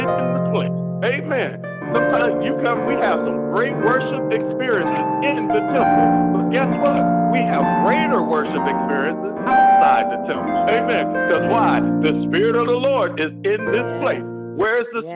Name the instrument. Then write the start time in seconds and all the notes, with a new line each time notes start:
harp
Already playing: C3 C5
0.00 F3 A3 F5
0.05 F4 D#5
1.64 D5
1.81 D2 D3
1.88 A#3 F4
1.94 C5
2.75 D2 D3
2.81 A#3 F4
2.87 A#4
3.69 C2 D#3
3.76 A3 D#4
3.82 C5
4.73 C2 D#3
4.79 A3 D#4
4.85 A5
5.50 F5
5.68 D2 F3
5.74 A#3
5.78 D4 G5
6.59 D2 F3
6.66 A#3 D4
6.72 F5
7.50 D#2 F#3
7.56 A#3 C4
7.62 A5
8.45 D#2 F#3
8.51 A#3 C4
8.57 A#5
9.36 E2 G3
9.43 A#3 C4
9.50 G5
10.34 F2 G3
10.41 A3 D#4
10.47 F5
11.14 C5
11.35 A#2 F3
11.42 A#3 D4
11.48 A#4
13.59 C5
13.66 A#2 A#4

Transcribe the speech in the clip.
in the place. Amen. Sometimes you come, we have some great worship experiences in the temple. But guess what? We have greater worship experiences outside the temple. Amen. Because why? The Spirit of the Lord is in this place. Where's the Yeah.